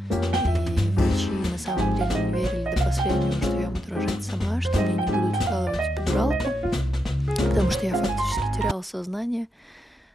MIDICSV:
0, 0, Header, 1, 5, 480
1, 0, Start_track
1, 0, Key_signature, -4, "minor"
1, 0, Tempo, 329852
1, 1618, Time_signature, 4, 2, 24, 8
1, 12685, End_track
2, 0, Start_track
2, 0, Title_t, "Grand piano"
2, 0, Program_c, 0, 0
2, 148, Note_on_c, 0, 58, 66
2, 155, Note_on_c, 0, 61, 61
2, 163, Note_on_c, 0, 65, 58
2, 169, Note_on_c, 0, 67, 74
2, 436, Note_off_c, 0, 58, 0
2, 440, Note_off_c, 0, 61, 0
2, 444, Note_off_c, 0, 65, 0
2, 447, Note_off_c, 0, 67, 0
2, 480, Note_on_c, 0, 79, 107
2, 651, Note_off_c, 0, 79, 0
2, 689, Note_on_c, 0, 76, 76
2, 1121, Note_off_c, 0, 76, 0
2, 1403, Note_on_c, 0, 41, 73
2, 1422, Note_on_c, 0, 56, 67
2, 1424, Note_on_c, 0, 60, 66
2, 1426, Note_on_c, 0, 63, 63
2, 1426, Note_on_c, 0, 67, 78
2, 2044, Note_off_c, 0, 41, 0
2, 2054, Note_off_c, 0, 56, 0
2, 2054, Note_off_c, 0, 60, 0
2, 2056, Note_off_c, 0, 63, 0
2, 2056, Note_off_c, 0, 67, 0
2, 2436, Note_on_c, 0, 79, 80
2, 2553, Note_on_c, 0, 56, 62
2, 2560, Note_on_c, 0, 60, 56
2, 2570, Note_on_c, 0, 67, 71
2, 2572, Note_on_c, 0, 63, 55
2, 2591, Note_off_c, 0, 79, 0
2, 2620, Note_on_c, 0, 80, 87
2, 2841, Note_off_c, 0, 56, 0
2, 2844, Note_off_c, 0, 60, 0
2, 2849, Note_off_c, 0, 67, 0
2, 2850, Note_off_c, 0, 63, 0
2, 2896, Note_off_c, 0, 80, 0
2, 2919, Note_on_c, 0, 77, 81
2, 3056, Note_on_c, 0, 60, 49
2, 3061, Note_on_c, 0, 56, 53
2, 3065, Note_on_c, 0, 67, 60
2, 3068, Note_on_c, 0, 63, 49
2, 3073, Note_off_c, 0, 77, 0
2, 3126, Note_on_c, 0, 75, 76
2, 3333, Note_off_c, 0, 60, 0
2, 3335, Note_off_c, 0, 56, 0
2, 3337, Note_off_c, 0, 67, 0
2, 3339, Note_off_c, 0, 63, 0
2, 3390, Note_off_c, 0, 75, 0
2, 3392, Note_on_c, 0, 72, 80
2, 3550, Note_off_c, 0, 72, 0
2, 3573, Note_on_c, 0, 73, 77
2, 3853, Note_off_c, 0, 73, 0
2, 3868, Note_on_c, 0, 75, 81
2, 4029, Note_off_c, 0, 75, 0
2, 4079, Note_on_c, 0, 77, 83
2, 4347, Note_off_c, 0, 77, 0
2, 4350, Note_on_c, 0, 79, 89
2, 4493, Note_on_c, 0, 56, 69
2, 4500, Note_on_c, 0, 60, 60
2, 4509, Note_on_c, 0, 61, 60
2, 4520, Note_on_c, 0, 65, 73
2, 4773, Note_off_c, 0, 56, 0
2, 4776, Note_off_c, 0, 60, 0
2, 4780, Note_off_c, 0, 61, 0
2, 4786, Note_off_c, 0, 65, 0
2, 4787, Note_off_c, 0, 79, 0
2, 4966, Note_on_c, 0, 56, 65
2, 4972, Note_on_c, 0, 60, 61
2, 4982, Note_on_c, 0, 61, 60
2, 4986, Note_on_c, 0, 65, 73
2, 5250, Note_off_c, 0, 56, 0
2, 5252, Note_off_c, 0, 60, 0
2, 5258, Note_off_c, 0, 61, 0
2, 5259, Note_off_c, 0, 65, 0
2, 5745, Note_on_c, 0, 56, 61
2, 5748, Note_on_c, 0, 60, 60
2, 5757, Note_on_c, 0, 63, 59
2, 5763, Note_on_c, 0, 67, 69
2, 5916, Note_off_c, 0, 56, 0
2, 5918, Note_off_c, 0, 60, 0
2, 5922, Note_off_c, 0, 63, 0
2, 5925, Note_off_c, 0, 67, 0
2, 6765, Note_on_c, 0, 72, 88
2, 6897, Note_on_c, 0, 56, 65
2, 6905, Note_on_c, 0, 60, 58
2, 6911, Note_on_c, 0, 63, 57
2, 6914, Note_on_c, 0, 67, 67
2, 6920, Note_off_c, 0, 72, 0
2, 6957, Note_on_c, 0, 75, 81
2, 7176, Note_off_c, 0, 56, 0
2, 7181, Note_off_c, 0, 60, 0
2, 7183, Note_off_c, 0, 63, 0
2, 7185, Note_off_c, 0, 67, 0
2, 7229, Note_off_c, 0, 75, 0
2, 7251, Note_on_c, 0, 79, 84
2, 7394, Note_on_c, 0, 56, 64
2, 7397, Note_on_c, 0, 63, 55
2, 7399, Note_on_c, 0, 60, 56
2, 7403, Note_off_c, 0, 79, 0
2, 7405, Note_on_c, 0, 67, 67
2, 7462, Note_on_c, 0, 80, 95
2, 7665, Note_off_c, 0, 56, 0
2, 7667, Note_off_c, 0, 60, 0
2, 7667, Note_off_c, 0, 63, 0
2, 7670, Note_off_c, 0, 67, 0
2, 7722, Note_off_c, 0, 80, 0
2, 7763, Note_on_c, 0, 79, 88
2, 7900, Note_off_c, 0, 79, 0
2, 7958, Note_on_c, 0, 77, 84
2, 8210, Note_off_c, 0, 77, 0
2, 8248, Note_on_c, 0, 74, 88
2, 8382, Note_off_c, 0, 74, 0
2, 8420, Note_on_c, 0, 75, 89
2, 8680, Note_off_c, 0, 75, 0
2, 8690, Note_on_c, 0, 67, 64
2, 8834, Note_on_c, 0, 56, 56
2, 8836, Note_off_c, 0, 67, 0
2, 8845, Note_on_c, 0, 60, 51
2, 8850, Note_on_c, 0, 63, 48
2, 8858, Note_on_c, 0, 67, 64
2, 8891, Note_on_c, 0, 72, 83
2, 9105, Note_off_c, 0, 56, 0
2, 9110, Note_off_c, 0, 60, 0
2, 9113, Note_off_c, 0, 63, 0
2, 9117, Note_off_c, 0, 67, 0
2, 9155, Note_off_c, 0, 72, 0
2, 9174, Note_on_c, 0, 75, 89
2, 9324, Note_off_c, 0, 75, 0
2, 9380, Note_on_c, 0, 73, 85
2, 9640, Note_off_c, 0, 73, 0
2, 9648, Note_on_c, 0, 65, 85
2, 9742, Note_off_c, 0, 65, 0
2, 10589, Note_on_c, 0, 68, 80
2, 10750, Note_off_c, 0, 68, 0
2, 10752, Note_on_c, 0, 56, 65
2, 10762, Note_on_c, 0, 60, 58
2, 10762, Note_on_c, 0, 61, 58
2, 10771, Note_on_c, 0, 65, 69
2, 10814, Note_on_c, 0, 70, 73
2, 11022, Note_off_c, 0, 56, 0
2, 11026, Note_off_c, 0, 60, 0
2, 11027, Note_off_c, 0, 61, 0
2, 11031, Note_off_c, 0, 65, 0
2, 11074, Note_on_c, 0, 72, 79
2, 11075, Note_off_c, 0, 70, 0
2, 11232, Note_off_c, 0, 72, 0
2, 11269, Note_on_c, 0, 73, 76
2, 11513, Note_on_c, 0, 56, 70
2, 11522, Note_on_c, 0, 60, 63
2, 11531, Note_on_c, 0, 61, 61
2, 11536, Note_on_c, 0, 65, 70
2, 11541, Note_off_c, 0, 73, 0
2, 11548, Note_on_c, 0, 77, 87
2, 11678, Note_off_c, 0, 56, 0
2, 11682, Note_off_c, 0, 60, 0
2, 11687, Note_off_c, 0, 61, 0
2, 11689, Note_off_c, 0, 65, 0
2, 11708, Note_off_c, 0, 77, 0
2, 11759, Note_on_c, 0, 80, 89
2, 11886, Note_off_c, 0, 80, 0
2, 11906, Note_on_c, 0, 84, 97
2, 12039, Note_off_c, 0, 84, 0
2, 12102, Note_on_c, 0, 82, 88
2, 12217, Note_off_c, 0, 82, 0
2, 12250, Note_on_c, 0, 80, 80
2, 12510, Note_off_c, 0, 80, 0
2, 12526, Note_on_c, 0, 82, 103
2, 12675, Note_off_c, 0, 82, 0
2, 12685, End_track
3, 0, Start_track
3, 0, Title_t, "Upright bass"
3, 0, Program_c, 1, 32
3, 0, Note_on_c, 1, 43, 82
3, 155, Note_off_c, 1, 43, 0
3, 175, Note_on_c, 1, 41, 90
3, 642, Note_off_c, 1, 41, 0
3, 648, Note_on_c, 1, 40, 82
3, 1105, Note_off_c, 1, 40, 0
3, 1114, Note_on_c, 1, 43, 93
3, 1591, Note_off_c, 1, 43, 0
3, 1609, Note_on_c, 1, 41, 77
3, 1897, Note_off_c, 1, 41, 0
3, 2084, Note_on_c, 1, 39, 76
3, 2558, Note_off_c, 1, 39, 0
3, 2570, Note_on_c, 1, 32, 79
3, 3041, Note_off_c, 1, 32, 0
3, 3055, Note_on_c, 1, 33, 85
3, 3524, Note_off_c, 1, 33, 0
3, 3533, Note_on_c, 1, 34, 78
3, 4004, Note_off_c, 1, 34, 0
3, 4012, Note_on_c, 1, 36, 82
3, 4484, Note_off_c, 1, 36, 0
3, 4500, Note_on_c, 1, 37, 80
3, 4968, Note_off_c, 1, 37, 0
3, 4977, Note_on_c, 1, 34, 88
3, 5447, Note_off_c, 1, 34, 0
3, 5453, Note_on_c, 1, 41, 77
3, 5920, Note_off_c, 1, 41, 0
3, 5929, Note_on_c, 1, 43, 82
3, 6404, Note_off_c, 1, 43, 0
3, 6416, Note_on_c, 1, 41, 83
3, 6888, Note_off_c, 1, 41, 0
3, 6896, Note_on_c, 1, 43, 91
3, 7368, Note_off_c, 1, 43, 0
3, 7375, Note_on_c, 1, 44, 80
3, 7847, Note_off_c, 1, 44, 0
3, 7857, Note_on_c, 1, 41, 79
3, 8328, Note_off_c, 1, 41, 0
3, 8344, Note_on_c, 1, 39, 75
3, 8812, Note_off_c, 1, 39, 0
3, 8828, Note_on_c, 1, 36, 84
3, 9293, Note_off_c, 1, 36, 0
3, 9304, Note_on_c, 1, 34, 79
3, 9771, Note_off_c, 1, 34, 0
3, 9780, Note_on_c, 1, 36, 84
3, 10248, Note_off_c, 1, 36, 0
3, 10268, Note_on_c, 1, 37, 78
3, 10732, Note_off_c, 1, 37, 0
3, 10745, Note_on_c, 1, 36, 90
3, 11209, Note_off_c, 1, 36, 0
3, 11216, Note_on_c, 1, 34, 77
3, 11684, Note_off_c, 1, 34, 0
3, 11692, Note_on_c, 1, 31, 86
3, 12161, Note_off_c, 1, 31, 0
3, 12179, Note_on_c, 1, 32, 83
3, 12639, Note_off_c, 1, 32, 0
3, 12685, End_track
4, 0, Start_track
4, 0, Title_t, "Muted upright bass strokes"
4, 1922, Note_on_c, 9, 29, 38
4, 2068, Note_off_c, 9, 29, 0
4, 12685, End_track
5, 0, Start_track
5, 0, Title_t, "Drums"
5, 160, Note_on_c, 9, 44, 52
5, 306, Note_off_c, 9, 44, 0
5, 325, Note_on_c, 9, 38, 55
5, 470, Note_off_c, 9, 38, 0
5, 487, Note_on_c, 9, 38, 69
5, 632, Note_off_c, 9, 38, 0
5, 651, Note_on_c, 9, 43, 62
5, 797, Note_off_c, 9, 43, 0
5, 799, Note_on_c, 9, 43, 71
5, 945, Note_off_c, 9, 43, 0
5, 965, Note_on_c, 9, 43, 82
5, 1110, Note_off_c, 9, 43, 0
5, 1118, Note_on_c, 9, 44, 53
5, 1122, Note_on_c, 9, 38, 55
5, 1263, Note_off_c, 9, 44, 0
5, 1268, Note_off_c, 9, 38, 0
5, 1427, Note_on_c, 9, 49, 70
5, 1432, Note_on_c, 9, 36, 70
5, 1572, Note_off_c, 9, 49, 0
5, 1577, Note_off_c, 9, 36, 0
5, 1612, Note_on_c, 9, 25, 42
5, 1612, Note_on_c, 9, 38, 40
5, 1757, Note_off_c, 9, 38, 0
5, 2089, Note_on_c, 9, 44, 51
5, 2093, Note_on_c, 9, 36, 17
5, 2094, Note_on_c, 9, 38, 56
5, 2235, Note_off_c, 9, 44, 0
5, 2238, Note_off_c, 9, 36, 0
5, 2239, Note_off_c, 9, 38, 0
5, 2404, Note_on_c, 9, 38, 37
5, 2550, Note_off_c, 9, 38, 0
5, 2575, Note_on_c, 9, 36, 21
5, 2583, Note_off_c, 9, 25, 0
5, 2583, Note_on_c, 9, 25, 46
5, 2583, Note_on_c, 9, 38, 42
5, 2720, Note_off_c, 9, 36, 0
5, 2728, Note_off_c, 9, 38, 0
5, 3052, Note_on_c, 9, 44, 53
5, 3056, Note_on_c, 9, 36, 22
5, 3056, Note_on_c, 9, 38, 58
5, 3197, Note_off_c, 9, 44, 0
5, 3201, Note_off_c, 9, 36, 0
5, 3202, Note_off_c, 9, 38, 0
5, 3539, Note_on_c, 9, 36, 17
5, 3548, Note_off_c, 9, 25, 0
5, 3548, Note_on_c, 9, 25, 39
5, 3548, Note_on_c, 9, 38, 40
5, 3684, Note_off_c, 9, 36, 0
5, 3694, Note_off_c, 9, 38, 0
5, 4017, Note_on_c, 9, 44, 56
5, 4018, Note_on_c, 9, 36, 26
5, 4022, Note_on_c, 9, 38, 62
5, 4163, Note_off_c, 9, 44, 0
5, 4164, Note_off_c, 9, 36, 0
5, 4167, Note_off_c, 9, 38, 0
5, 4321, Note_on_c, 9, 38, 37
5, 4467, Note_off_c, 9, 38, 0
5, 4499, Note_off_c, 9, 25, 0
5, 4499, Note_on_c, 9, 25, 44
5, 4499, Note_on_c, 9, 36, 25
5, 4499, Note_on_c, 9, 38, 42
5, 4644, Note_off_c, 9, 36, 0
5, 4645, Note_off_c, 9, 38, 0
5, 4665, Note_on_c, 9, 38, 27
5, 4810, Note_off_c, 9, 38, 0
5, 4816, Note_on_c, 9, 38, 41
5, 4962, Note_off_c, 9, 38, 0
5, 4975, Note_on_c, 9, 44, 58
5, 4979, Note_on_c, 9, 36, 20
5, 4979, Note_on_c, 9, 38, 57
5, 5120, Note_off_c, 9, 44, 0
5, 5124, Note_off_c, 9, 36, 0
5, 5125, Note_off_c, 9, 38, 0
5, 5458, Note_off_c, 9, 25, 0
5, 5458, Note_on_c, 9, 25, 43
5, 5458, Note_on_c, 9, 38, 39
5, 5459, Note_on_c, 9, 36, 22
5, 5603, Note_off_c, 9, 38, 0
5, 5605, Note_off_c, 9, 36, 0
5, 5931, Note_on_c, 9, 44, 53
5, 5935, Note_on_c, 9, 38, 57
5, 5936, Note_on_c, 9, 36, 22
5, 6077, Note_off_c, 9, 44, 0
5, 6081, Note_off_c, 9, 38, 0
5, 6082, Note_off_c, 9, 36, 0
5, 6237, Note_on_c, 9, 38, 37
5, 6382, Note_off_c, 9, 38, 0
5, 6407, Note_off_c, 9, 25, 0
5, 6407, Note_on_c, 9, 25, 42
5, 6407, Note_on_c, 9, 38, 41
5, 6414, Note_on_c, 9, 36, 22
5, 6552, Note_off_c, 9, 38, 0
5, 6560, Note_off_c, 9, 36, 0
5, 6887, Note_on_c, 9, 44, 56
5, 6892, Note_on_c, 9, 38, 57
5, 6896, Note_on_c, 9, 36, 25
5, 7033, Note_off_c, 9, 44, 0
5, 7037, Note_off_c, 9, 38, 0
5, 7042, Note_off_c, 9, 36, 0
5, 7371, Note_off_c, 9, 25, 0
5, 7371, Note_on_c, 9, 25, 44
5, 7371, Note_on_c, 9, 38, 41
5, 7378, Note_on_c, 9, 36, 22
5, 7516, Note_off_c, 9, 38, 0
5, 7524, Note_off_c, 9, 36, 0
5, 7858, Note_on_c, 9, 44, 58
5, 7862, Note_on_c, 9, 36, 20
5, 7863, Note_on_c, 9, 38, 59
5, 8004, Note_off_c, 9, 44, 0
5, 8008, Note_off_c, 9, 36, 0
5, 8008, Note_off_c, 9, 38, 0
5, 8344, Note_off_c, 9, 25, 0
5, 8344, Note_on_c, 9, 25, 42
5, 8344, Note_on_c, 9, 38, 42
5, 8345, Note_on_c, 9, 36, 21
5, 8490, Note_off_c, 9, 36, 0
5, 8490, Note_off_c, 9, 38, 0
5, 8822, Note_on_c, 9, 44, 52
5, 8827, Note_on_c, 9, 36, 18
5, 8827, Note_on_c, 9, 38, 60
5, 8968, Note_off_c, 9, 44, 0
5, 8972, Note_off_c, 9, 38, 0
5, 8973, Note_off_c, 9, 36, 0
5, 9307, Note_on_c, 9, 36, 20
5, 9309, Note_off_c, 9, 25, 0
5, 9309, Note_on_c, 9, 25, 42
5, 9309, Note_on_c, 9, 38, 43
5, 9452, Note_off_c, 9, 36, 0
5, 9455, Note_off_c, 9, 38, 0
5, 9780, Note_on_c, 9, 44, 51
5, 9785, Note_on_c, 9, 38, 58
5, 9788, Note_on_c, 9, 36, 21
5, 9926, Note_off_c, 9, 44, 0
5, 9930, Note_off_c, 9, 38, 0
5, 9933, Note_off_c, 9, 36, 0
5, 10089, Note_on_c, 9, 38, 40
5, 10235, Note_off_c, 9, 38, 0
5, 10264, Note_off_c, 9, 25, 0
5, 10264, Note_on_c, 9, 25, 44
5, 10264, Note_on_c, 9, 38, 44
5, 10265, Note_on_c, 9, 36, 22
5, 10409, Note_off_c, 9, 38, 0
5, 10411, Note_off_c, 9, 36, 0
5, 10739, Note_on_c, 9, 44, 55
5, 10743, Note_on_c, 9, 36, 21
5, 10743, Note_on_c, 9, 38, 63
5, 10884, Note_off_c, 9, 44, 0
5, 10888, Note_off_c, 9, 36, 0
5, 10889, Note_off_c, 9, 38, 0
5, 11041, Note_on_c, 9, 38, 37
5, 11186, Note_off_c, 9, 38, 0
5, 11219, Note_off_c, 9, 25, 0
5, 11219, Note_on_c, 9, 25, 48
5, 11219, Note_on_c, 9, 38, 43
5, 11220, Note_on_c, 9, 36, 17
5, 11365, Note_off_c, 9, 38, 0
5, 11366, Note_off_c, 9, 36, 0
5, 11695, Note_on_c, 9, 44, 57
5, 11699, Note_on_c, 9, 38, 61
5, 11701, Note_on_c, 9, 36, 22
5, 11840, Note_off_c, 9, 44, 0
5, 11845, Note_off_c, 9, 38, 0
5, 11846, Note_off_c, 9, 36, 0
5, 12179, Note_on_c, 9, 36, 26
5, 12184, Note_off_c, 9, 25, 0
5, 12184, Note_on_c, 9, 25, 42
5, 12184, Note_on_c, 9, 38, 42
5, 12325, Note_off_c, 9, 36, 0
5, 12330, Note_off_c, 9, 38, 0
5, 12685, Note_off_c, 9, 25, 0
5, 12685, End_track
0, 0, End_of_file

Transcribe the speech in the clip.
и врачи на самом деле не верили до последнего, что я буду рожать сама, что мне не будут вкалывать эпидуралку, потому что я фактически теряла сознание.